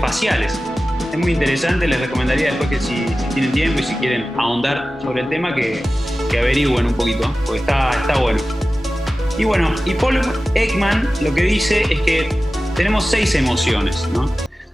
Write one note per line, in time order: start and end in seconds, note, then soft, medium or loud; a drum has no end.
0.00 0.28 E2 loud
0.00 0.28 B3 medium
0.00 0.28 E4 medium
0.00 0.28 B4 medium
0.00 riser medium
0.08 snare medium
0.08 open hi-hat loud
0.08 shaker medium
0.19 closed hi-hat soft
0.19 shaker soft
0.30 0.63 E2 loud
0.30 0.62 E3 medium
0.30 0.62 A3 medium
0.30 0.62 B3 medium
0.30 0.62 B3 loud
0.30 0.62 E4 medium
0.30 0.62 A4 loud
0.30 0.63 A4 loud
0.30 kick loud
0.30 snare medium
0.30 closed hi-hat medium
0.30 shaker soft
0.42 0.49 A5 medium
0.42 closed hi-hat soft
0.42 shaker soft
0.53 0.61 A5 medium
0.53 snare medium
0.53 open hi-hat loud
0.53 shaker medium
0.64 0.86 E2 loud
0.64 0.72 E3 medium
0.64 0.72 A3 medium
0.64 0.72 B3 medium
0.64 0.83 B3 medium
0.64 0.83 E4 medium
0.64 0.72 E4 medium
0.64 0.83 A4 medium
0.64 0.73 A4 loud
0.64 0.72 A5 medium
0.64 closed hi-hat soft
0.64 shaker soft
0.77 0.84 A5 medium
0.77 kick loud
0.77 snare medium
0.77 closed hi-hat medium
0.77 shaker soft
0.88 1.20 E2 medium
0.88 1.20 B3 medium
0.88 1.20 E4 medium
0.88 1.20 A4 medium
0.88 closed hi-hat soft
0.88 high woodblock medium
0.99 1.31 E3 medium
0.99 1.31 A3 medium
0.99 1.31 B3 medium
0.99 1.32 E4 medium
0.99 1.32 A4 loud
0.99 snare medium
0.99 open hi-hat loud
0.99 shaker medium
1.11 closed hi-hat soft
1.11 shaker soft
1.23 1.40 B3 medium
1.23 1.40 E4 medium
1.23 1.40 A4 loud
1.23 kick loud
1.23 snare medium
1.23 closed hi-hat medium
1.23 shaker soft
1.34 1.45 E3 loud
1.34 1.45 A3 medium
1.34 1.46 B3 medium
1.34 1.46 E4 medium
1.34 1.46 A4 loud
1.34 closed hi-hat soft
1.34 shaker soft
1.46 1.78 E2 loud
1.46 1.78 B3 medium
1.46 1.78 E4 medium
1.46 1.78 C#5 loud
1.46 snare medium
1.46 open hi-hat loud
1.46 shaker medium
1.58 closed hi-hat soft
1.58 shaker soft
1.69 kick loud
1.69 snare medium
1.69 closed hi-hat medium
1.69 shaker soft
1.80 2.13 E2 medium
1.80 1.92 E3 medium
1.80 1.92 A3 medium
1.80 2.12 B3 medium
1.80 1.92 B3 medium
1.80 2.12 E4 medium
1.80 1.92 E4 medium
1.80 1.92 A4 medium
1.80 2.12 B4 loud
1.80 closed hi-hat soft
1.92 snare medium
1.92 open hi-hat loud
1.92 shaker medium
2.04 closed hi-hat soft
2.04 shaker soft
2.14 2.47 C#3 medium
2.14 2.47 B3 medium
2.14 2.47 B3 loud
2.14 2.47 C#4 medium
2.14 2.47 E4 medium
2.14 2.47 G#4 loud
2.14 2.47 C#5 loud
2.14 kick loud
2.14 snare medium
2.14 closed hi-hat loud
2.14 shaker soft
2.26 2.34 C#5 medium
2.26 snare medium
2.26 closed hi-hat soft
2.26 shaker soft
2.38 2.45 C#5 medium
2.38 snare medium
2.38 open hi-hat loud
2.38 shaker medium
2.49 2.57 C#3 medium
2.49 2.57 B3 medium
2.49 2.67 B3 medium
2.49 2.57 C#4 medium
2.49 2.67 C#4 medium
2.49 2.67 E4 medium
2.49 2.57 E4 medium
2.49 2.67 G#4 medium
2.49 2.57 G#4 loud
2.49 2.67 C#5 loud
2.49 2.67 F#5 medium
2.49 snare medium
2.49 closed hi-hat soft
2.49 shaker soft
2.61 kick loud
2.61 snare loud
2.61 closed hi-hat loud
2.61 shaker soft
2.73 3.05 B3 medium
2.73 3.05 C#4 medium
2.73 3.05 E4 medium
2.73 3.05 G#4 medium
2.73 3.05 C#5 medium
2.73 snare medium
2.73 closed hi-hat soft
2.73 high woodblock medium
2.83 3.16 C#3 medium
2.83 3.16 B3 medium
2.83 3.16 C#4 medium
2.83 3.16 E4 medium
2.83 3.16 G#4 loud
2.83 snare loud
2.83 open hi-hat loud
2.83 shaker medium
2.96 snare medium
2.96 closed hi-hat soft
2.96 shaker soft
3.07 3.25 B3 medium
3.07 3.25 C#4 medium
3.07 3.25 E4 medium
3.07 3.25 G#4 medium
3.07 3.25 C#5 medium
3.07 3.24 F#5 medium
3.07 kick loud
3.07 snare loud
3.07 closed hi-hat medium
3.07 shaker soft
3.18 3.30 C#3 loud
3.18 3.30 B3 medium
3.18 3.30 C#4 medium
3.18 3.31 E4 medium
3.18 3.31 G#4 loud
3.18 snare medium
3.18 closed hi-hat soft
3.18 shaker soft
3.30 3.62 B3 medium
3.30 3.62 C#4 medium
3.30 3.62 E4 medium
3.30 3.62 G#4 medium
3.30 3.62 F#5 loud
3.30 snare loud
3.30 open hi-hat loud
3.30 shaker medium
3.42 snare medium
3.42 closed hi-hat soft
3.42 shaker soft
3.53 kick loud
3.53 snare loud
3.53 closed hi-hat medium
3.53 shaker soft
3.64 3.97 C#2 loud
3.64 3.76 C#3 medium
3.64 3.76 B3 medium
3.64 3.97 B3 medium
3.64 3.76 C#4 medium
3.64 3.97 C#4 medium
3.64 3.97 E4 medium
3.64 3.77 E4 medium
3.64 3.97 G#4 medium
3.64 3.77 G#4 medium
3.64 3.97 E5 loud
3.64 snare medium
3.64 closed hi-hat soft
3.76 3.86 F#5 medium
3.76 snare loud
3.76 open hi-hat loud
3.76 shaker medium
3.88 3.99 G#5 loud
3.88 snare medium
3.88 closed hi-hat soft
3.88 shaker soft
3.99 4.31 C#3 medium
3.99 4.31 B3 medium
3.99 4.32 C#4 medium
3.99 4.32 E4 medium
3.99 4.32 G#4 loud
4.34 4.41 C#3 medium
4.34 4.41 B3 medium
4.34 4.41 C#4 medium
4.34 4.42 E4 medium
4.34 4.42 G#4 loud
4.68 5.00 C#3 loud
4.68 5.01 B3 medium
4.68 5.01 C#4 medium
4.68 5.01 E4 medium
4.68 5.01 G#4 loud
5.03 5.12 C#3 loud
5.03 5.13 B3 medium
5.03 5.13 C#4 medium
5.03 5.13 E4 medium
5.03 5.13 G#4 loud
5.14 5.22 C#3 medium
5.14 5.22 B3 medium
5.14 5.22 C#4 medium
5.14 5.22 E4 medium
5.14 5.23 G#4 loud
5.26 5.38 C#3 medium
5.26 5.38 B3 medium
5.26 5.38 C#4 medium
5.26 5.38 E4 medium
5.26 5.38 G#4 medium
5.49 5.81 C#3 medium
5.49 5.81 B3 medium
5.49 5.82 C#4 medium
5.49 5.82 E4 medium
5.49 5.82 C#5 loud
5.61 snare medium
5.73 snare medium
5.84 6.17 A1 loud
5.84 6.16 C#4 loud
5.84 6.16 E4 medium
5.84 6.16 A4 loud
5.84 kick loud
5.84 closed hi-hat loud
5.84 crash loud
5.84 shaker soft
5.96 closed hi-hat soft
5.96 shaker soft
6.07 open hi-hat loud
6.07 ride medium
6.07 shaker medium
6.19 6.40 A1 loud
6.19 6.37 C#4 medium
6.19 6.37 E4 medium
6.19 6.37 A4 medium
6.19 6.37 A4 loud
6.19 closed hi-hat soft
6.19 shaker soft
6.30 kick loud
6.30 clap loud
6.30 closed hi-hat loud
6.30 shaker soft
6.42 6.74 A1 loud
6.42 6.74 C#4 medium
6.42 6.74 E4 medium
6.42 6.74 A4 medium
6.42 closed hi-hat soft
6.42 high woodblock medium
6.54 open hi-hat loud
6.54 ride medium
6.54 shaker medium
6.65 closed hi-hat soft
6.65 high woodblock medium
6.65 shaker soft
6.77 6.97 A1 medium
6.77 6.94 C#4 medium
6.77 6.94 A4 loud
6.77 kick loud
6.77 closed hi-hat medium
6.77 shaker soft
6.88 closed hi-hat soft
6.88 shaker soft
7.00 7.32 A1 loud
7.00 7.32 C#4 medium
7.00 7.32 E4 medium
7.00 7.32 C#5 loud
7.00 open hi-hat loud
7.00 ride medium
7.00 shaker medium
7.12 closed hi-hat soft
7.12 shaker soft
7.23 kick loud
7.23 clap loud
7.23 closed hi-hat medium
7.23 shaker soft
7.34 7.67 A1 medium
7.34 7.66 C#4 medium
7.34 7.66 E4 medium
7.34 7.66 B4 loud
7.34 closed hi-hat soft
7.46 open hi-hat loud
7.46 ride medium
7.46 shaker medium
7.58 closed hi-hat soft
7.58 shaker soft
7.69 8.01 A1 loud
7.69 8.01 C#4 loud
7.69 8.01 E4 medium
7.69 8.01 A4 loud
7.69 kick loud
7.69 closed hi-hat loud
7.69 shaker soft
7.81 closed hi-hat soft
7.81 shaker soft
7.92 open hi-hat loud
7.92 ride medium
7.92 shaker medium
8.04 8.24 A1 loud
8.04 8.21 C#4 medium
8.04 8.21 E4 medium
8.04 8.21 A4 medium
8.04 8.21 A4 loud
8.04 closed hi-hat soft
8.04 shaker soft
8.15 kick loud
8.15 clap loud
8.15 closed hi-hat medium
8.15 shaker soft
8.27 8.59 A1 loud
8.27 8.59 C#4 medium
8.27 8.59 E4 medium
8.27 8.59 A4 medium
8.27 closed hi-hat soft
8.27 high woodblock medium
8.38 open hi-hat loud
8.38 ride medium
8.38 shaker medium
8.50 closed hi-hat soft
8.50 high woodblock medium
8.50 shaker soft
8.61 8.82 A1 medium
8.61 8.79 C#4 medium
8.61 8.79 E4 medium
8.61 8.79 A4 loud
8.61 kick loud
8.61 closed hi-hat medium
8.61 shaker soft
8.73 closed hi-hat soft
8.73 shaker soft
8.84 9.17 A1 loud
8.84 9.16 C#4 medium
8.84 9.16 E4 medium
8.84 9.16 C#5 loud
8.84 open hi-hat loud
8.84 ride medium
8.84 shaker medium
8.96 closed hi-hat soft
8.96 shaker soft
9.07 kick loud
9.07 clap loud
9.07 closed hi-hat medium
9.07 shaker soft
9.19 9.51 A1 loud
9.19 9.51 C#4 medium
9.19 9.51 E4 medium
9.19 9.51 B4 loud
9.19 closed hi-hat soft
9.31 open hi-hat loud
9.31 ride medium
9.31 shaker medium
9.42 closed hi-hat soft
9.42 shaker soft
9.54 9.86 A1 loud
9.54 9.86 C#4 loud
9.54 9.86 E4 medium
9.54 9.85 A4 loud
9.54 9.86 A4 loud
9.54 kick loud
9.54 closed hi-hat medium
9.54 shaker soft
9.65 closed hi-hat soft
9.65 shaker soft
9.77 open hi-hat loud
9.77 ride medium
9.77 shaker medium
9.88 10.09 A1 loud
9.88 10.06 C#4 medium
9.88 10.06 E4 medium
9.88 10.06 A4 loud
9.88 10.06 A4 medium
9.88 closed hi-hat soft
9.88 shaker soft
10.00 kick loud
10.00 clap loud
10.00 closed hi-hat medium
10.00 shaker soft
10.11 10.44 A1 loud
10.11 10.43 C#4 medium
10.11 10.43 E4 medium
10.11 10.43 A4 medium
10.11 closed hi-hat soft
10.11 high woodblock medium
10.23 open hi-hat loud
10.23 ride medium
10.23 shaker medium
10.34 closed hi-hat soft
10.34 high woodblock medium
10.34 shaker soft
10.46 10.67 A1 medium
10.46 10.64 C#4 medium
10.46 10.64 E4 medium
10.46 10.64 A4 loud
10.46 kick loud
10.46 closed hi-hat medium
10.46 shaker soft
10.57 closed hi-hat soft
10.57 shaker soft
10.69 11.01 A1 loud
10.69 11.01 C#4 medium
10.69 11.01 E4 medium
10.69 11.01 C#5 loud
10.69 open hi-hat loud
10.69 ride medium
10.69 shaker medium
10.80 closed hi-hat soft
10.80 shaker soft
10.92 kick loud
10.92 clap loud
10.92 closed hi-hat medium
10.92 shaker soft
11.03 11.36 A1 loud
11.03 11.36 C#4 medium
11.03 11.36 E4 medium
11.03 11.35 B4 loud
11.03 11.36 B4 loud
11.03 closed hi-hat soft
11.15 open hi-hat loud
11.15 ride medium
11.15 shaker medium
11.27 closed hi-hat soft
11.27 shaker soft
11.38 11.70 A1 loud
11.38 11.70 E4 medium
11.38 11.70 A4 loud
11.38 kick loud
11.38 closed hi-hat medium
11.38 shaker soft
11.50 closed hi-hat soft
11.50 shaker soft
11.61 open hi-hat loud
11.61 ride medium
11.61 shaker medium
11.73 11.94 A1 loud
11.73 11.91 C#4 medium
11.73 11.91 E4 medium
11.73 11.90 A4 medium
11.73 11.91 A4 medium
11.73 closed hi-hat soft
11.73 shaker soft
11.84 kick loud
11.84 clap loud
11.84 closed hi-hat medium
11.84 shaker soft
11.96 12.28 A1 loud
11.96 12.28 C#4 medium
11.96 12.28 E4 medium
11.96 12.28 A4 medium
11.96 closed hi-hat soft
11.96 high woodblock medium
12.07 open hi-hat loud
12.07 ride medium
12.07 shaker medium
12.19 closed hi-hat soft
12.19 high woodblock medium
12.19 shaker soft
12.30 12.51 A1 medium
12.30 12.48 C#4 medium
12.30 12.48 E4 medium
12.30 12.48 A4 loud
12.30 12.48 A4 medium
12.30 kick loud
12.30 closed hi-hat medium
12.30 shaker soft
12.42 closed hi-hat soft
12.42 shaker soft
12.54 12.86 A1 loud
12.54 12.85 C#4 loud
12.54 12.85 E4 medium
12.54 12.85 F#4 loud
12.54 open hi-hat loud
12.54 ride medium
12.54 shaker medium
12.65 closed hi-hat soft
12.65 shaker soft
12.76 kick loud
12.76 clap loud
12.76 closed hi-hat medium
12.76 shaker soft
12.88 13.20 A1 medium
12.88 13.16 C#4 medium
12.88 13.16 E4 medium
12.88 13.16 A4 loud
12.88 closed hi-hat soft
13.00 open hi-hat loud
13.00 ride medium
13.00 shaker medium
13.11 closed hi-hat soft
13.11 shaker soft
13.23 13.55 E2 loud
13.23 13.55 B3 loud
13.23 13.55 E4 medium
13.23 13.55 A4 loud
13.23 kick loud
13.23 closed hi-hat medium
13.23 shaker soft
13.34 closed hi-hat soft
13.34 shaker soft
13.46 open hi-hat loud
13.46 ride medium
13.46 shaker medium
13.57 13.78 E2 loud
13.57 13.75 B3 medium
13.57 13.75 E4 medium
13.57 13.75 A4 medium
13.57 13.75 A4 loud
13.57 closed hi-hat soft
13.57 shaker soft
13.69 kick loud
13.69 clap loud
13.69 closed hi-hat medium
13.69 shaker soft
13.80 14.13 E2 loud
13.80 14.12 B3 medium
13.80 14.12 E4 medium
13.80 14.12 A4 medium
13.80 closed hi-hat soft
13.80 high woodblock medium
13.92 open hi-hat loud
13.92 ride medium
13.92 shaker medium
14.04 closed hi-hat soft
14.04 high woodblock medium
14.04 shaker soft
14.15 14.36 E2 medium
14.15 14.33 B3 medium
14.15 14.33 E4 medium
14.15 14.33 A4 loud
14.15 14.33 A4 medium
14.15 kick loud
14.15 closed hi-hat medium
14.15 shaker soft
14.27 closed hi-hat soft
14.27 shaker soft
14.38 14.46 E2 loud
14.38 14.46 B3 medium
14.38 14.46 E4 medium
14.38 14.46 C#5 loud
14.38 open hi-hat loud
14.38 ride medium
14.38 shaker medium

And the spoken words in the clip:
faciales. Es muy interesante, les recomendaría después que si, tienen tiempo y si quieren ahondar sobre el tema, que, que averigüen un poquito, porque está, está bueno. Y bueno, y Paul Ekman lo que dice es que tenemos seis emociones, ¿no?